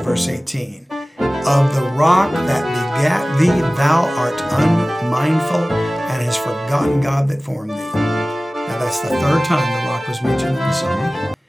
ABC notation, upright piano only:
X:1
M:4/4
L:1/16
Q:1/4=106
K:F
V:1 name="Upright piano" clef=bass
[F,,F,A,CA]2 z6 [C,,C,F,A,CA]2 z4 z/2 ^C,,/2 D,,/2 _E,,/2 | [E,,E,^G,=B,^G]2 z6 [=B,,,=B,,E,G,B,G]2 z4 z/2 ^F,,,/2 =G,,,/2 ^G,,,/2 | [A,,,A,,F,A,DA]2 z6 [A,,,A,,E,A,^CA]2 z6 | [D,,D,F,A,DA]2 z6 [A,,,A,,F,A,DA]2 z6 |
[F,,F,A,CG]2 z6 [C,,C,F,A,CG]2 z2 [F,,F,]2 z/2 G,,,/2 _A,,,/2 =A,,,/2 |]